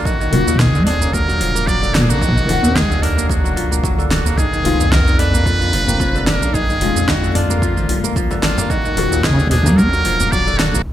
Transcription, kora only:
X:1
M:4/4
L:1/16
Q:"Swing 16ths" 1/4=111
K:Ebm
V:1 name="Kora" clef=bass
E, E, F, B,, E, =D, =D B, G, G, F, B, G, D, D B, | E, E, F, B,, E, =D, =D B, G, G, F, B, G, D, D B, | E, E, F, B,, E, =D, =D B, F, F, F, B, F, D, D B, | E, E, F, B,, E, =D, =D B, F, F, F, B, F, D, D B, |
E, E, F, B,, E, =D, =D B, G, G, F, B, G, D, D B, |]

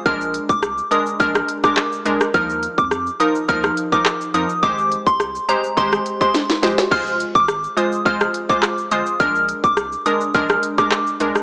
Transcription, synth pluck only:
X:1
M:4/4
L:1/16
Q:1/4=105
K:Bbmix
V:1 name="Synth pluck"
[A,DB]4 z2 [A,DB] z [A,DB]3 [A,DB] z2 [A,DB] z | [F,EB]4 z2 [F,EB] z [F,EB]3 [F,EB] z2 [F,EB] z | [A,Gc]4 z2 [A,Gc] z [A,Gc]3 [A,Gc] z2 [A,Gc] z | [A,Fc]4 z2 [A,Fc] z [A,Fc]3 [A,Fc] z2 [A,Fc] z |
[A,DB]4 z2 [A,DB] z [A,DB]3 [A,DB] z2 [A,DB] z |]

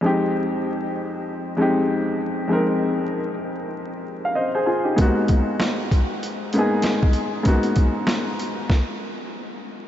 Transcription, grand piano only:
X:1
M:4/4
L:1/16
Q:"Swing 16ths" 1/4=97
K:Fm
V:1 name="Grand piano"
z16 | z8 z3 f [ce] [Ac] [FA] [EG]- | [EG] z12 z3 | z16 |]
V:2 name="Grand piano"
[F,,A,CEG]4 z6 [F,,A,CEG]4 z2 | [F,,A,CEB]4 z12 | [A,,B,_CE_G]4 z6 [A,,B,CEA]4 z2 | [A,,B,_CE_G]4 z12 |]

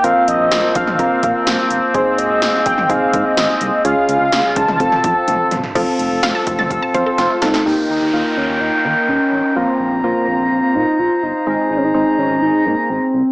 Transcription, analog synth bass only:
X:1
M:4/4
L:1/16
Q:1/4=126
K:Bbdor
V:1 name="Analog synth bass" clef=bass
B,,, z B,,, B,,, B,,, z B,,, B,,, B,,, z B,, z B,,, z G,,, z | A,,, z A,,, A,,, A,,, z A,,, A,,, A,,, z A,, z A,,, z C,, z | D,, z D,, D,, D,, z D,, D,, F,,, z F,, z F,,, z G,,, z | F,,, z F,,, F,,, F,,, z F,,, F,,, F,,, z F,, z F,,, z D,, z |
E,, z E,, E,, E,, z E,, E,, E,, z E, z E,, z A,,, z | B,,, z B,,, B,,, B,,, z B,,, B,,, B,,, z B,, z B,,, z G,,, z | A,,, z A,,, A,,, A,,, z A,,, A,,, A,,, z A,, z A,,, z C,, z |]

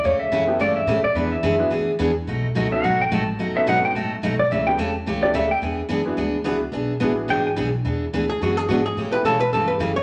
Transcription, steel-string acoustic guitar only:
X:1
M:4/4
L:1/8
Q:"Swing" 1/4=215
K:Emix
V:1 name="Steel-string acoustic guitar"
[C,E,A,C=G] z [C,E,A,CG] z [C,E,A,CG] z [C,E,A,CG] z | [E,B,DG] z [E,B,DG] z [E,B,DG] z [E,B,DG] z | [B,,F,A,^DF] z [B,,F,A,DF] z [B,,F,A,DF] z [B,,F,A,DF] z | [B,,F,A,^DF] z [B,,F,A,DF] z [B,,F,A,DF] z [B,,F,A,DF] z |
[C,E,A,C=G] z [C,E,A,CG] z [C,E,A,CG] z [C,E,A,CG] z | [E,B,DG] z [E,B,DG] z [E,B,DG] z [E,B,DG] z | [E,B,DG] z [E,B,DG] z [E,B,DG] z [E,B,DG] z | [E,B,DG] z [E,B,DG] z [E,B,DG] z [E,B,DG] z |
[C,E,A,C=G] z [C,E,A,CG] z [C,E,A,CG] z [C,E,A,CG] z |]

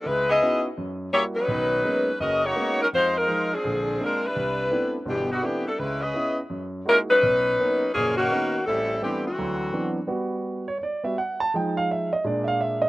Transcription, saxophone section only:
X:1
M:4/4
L:1/8
Q:"Swing" 1/4=168
K:Bphr
V:1 name="Saxophone section"
[^G,^DEB] [B,E^G^d]2 z3 [^A,E=G^c] [F,^C_EB]- | [F,^C_EB]4 [CF^A^d] [^A,^DF^c]2 [F,CDA] | [_A,_E=Fc] [A,EF_B]2 [=F,CD_A]3 [A,DFB] [G,D=E=B]- | [G,DEB]3 z [E,B,DG] [D,G,B,F] [E,B,DG] [G,DEA] |
[^G,^CEB] [C^GB_e]2 z3 [G,C=E^A] [F,C^DB]- | [F,^C^DB]4 [=F,^A,C_A] [^D,^A,C^F]3 | [G,CEA]2 [E,B,CG] [E,A,CF]4 z | z8 |
z8 |]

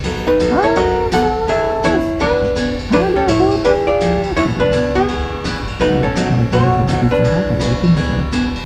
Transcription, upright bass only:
X:1
M:4/4
L:1/8
Q:"Swing" 1/4=167
K:Emix
V:1 name="Upright bass" clef=bass
^D,,2 E,,2 F,,2 D,,2 | E,,2 D,, z F,,2 E,,2 | D,,2 A,,2 =F,,2 D,,2 | E,,2 C,,2 D,,2 A,,,2 |
B,,,2 G,,,2 F,,,2 A,,, z | G,,,2 B,,,2 D,,2 E,,2 |]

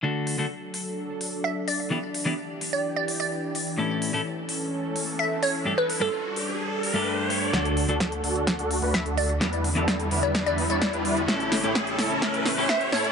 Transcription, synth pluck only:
X:1
M:4/4
L:1/16
Q:1/4=128
K:D
V:1 name="Synth pluck"
z12 e z d z | z6 z d z d z d4 z | z12 e z c z | z B z A3 z8 z2 |
z12 e z d z | z6 z d z d z d4 z | z12 e z c z |]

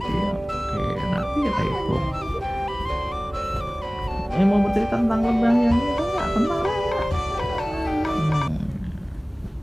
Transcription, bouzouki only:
X:1
M:3/4
L:1/8
Q:"Swing" 1/4=127
K:G
V:1 name="Bouzouki"
[G,,D,B,G]2 [G,,D,B,G]2 [G,,D,B,G]2 | [G,,E,CG]2 [G,,E,CG] [E,CG] [G,,E,CG] [E,CG] | [A,,D,CF]2 [A,,D,CF]2 [A,,D,CF]2 | [G,,D,B,G]2 [G,,D,B,G]2 [G,,D,B,G]2 |
[G,,D,B,G]2 [G,,D,B,G]2 [G,,D,B,G]2 | [A,,D,A,F]2 [A,,D,A,F]2 [A,,D,A,F] [D,A,F] |]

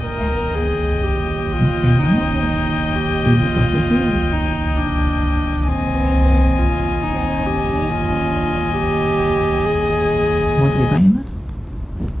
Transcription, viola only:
X:1
M:12/8
L:1/8
Q:3/8=44
K:Eb
V:1 name="Viola"
B A G F E2 G F2 E D2 | C2 F E G F2 G2 A3 |]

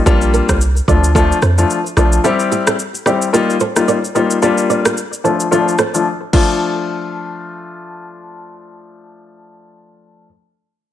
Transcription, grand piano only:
X:1
M:4/4
L:1/16
Q:"Swing 16ths" 1/4=110
K:Dm
V:1 name="Grand piano"
[G,B,DF]4 z2 [F,A,DF]2 [F,A,DF]2 z [F,A,DF] z2 [F,A,DF]2 | [G,CEG]4 z2 [G,CEG]2 [G,B,_EF]2 z [G,B,EF] z2 [G,B,EF]2 | [G,B,DF]4 z2 [F,A,DF]2 [F,A,DF]2 z [F,A,DF] z2 [F,A,DF]2- | [F,A,DF]16- |
[F,A,DF]16 |]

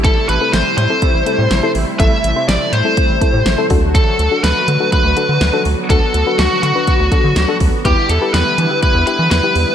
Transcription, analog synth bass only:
X:1
M:4/4
L:1/16
Q:1/4=123
K:Dmix
V:1 name="Analog synth bass" clef=bass
z2 A,,, z A,,, z A,, z2 A,,, z A,, A,,, z A,,, z | A,,, z A,,, z A,,, z A,, z2 A,,, z A,, A,,, z D,,2- | D,, z D,, z D,, z D, z2 D,, z D, D,, z D,, z | D,, z D,, z D,, z D, z2 D,, z D, D,, z D,, z |
E,, z E,, z E,, z E, z2 E,, z E, E,, z E,, z |]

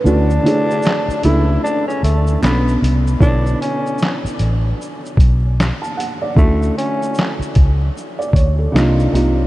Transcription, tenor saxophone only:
X:1
M:4/4
L:1/16
Q:"Swing 16ths" 1/4=76
K:Dlyd
V:1 name="Tenor saxophone"
D6 E2 D C A,2 B,2 z2 | D2 C3 z8 z3 | A,2 C3 z8 z3 |]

